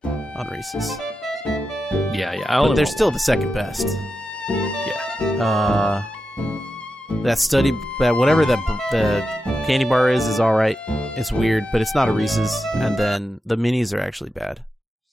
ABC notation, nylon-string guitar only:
X:1
M:4/4
L:1/8
Q:1/4=128
K:Dm
V:1 name="Nylon-string guitar"
[D,A,DF] z2 [D,A,DF] z2 [D,A,DF] z | [D,G,B,DG] z2 [D,G,B,DG] z2 [D,G,B,DG] z | [G,B,EG] z2 [G,B,EG] z2 [G,B,EG] z | [E,A,^CE] z2 [E,A,CE] z2 [E,A,CE] z |
[C,E,G,CE] z2 [C,E,G,CE] z2 [C,E,G,CE] z | [D,A,DF] z2 [D,A,DF] z2 [D,A,DF] z | [D,G,DE] z2 [E,G,^CE] z2 [E,G,CE] z |]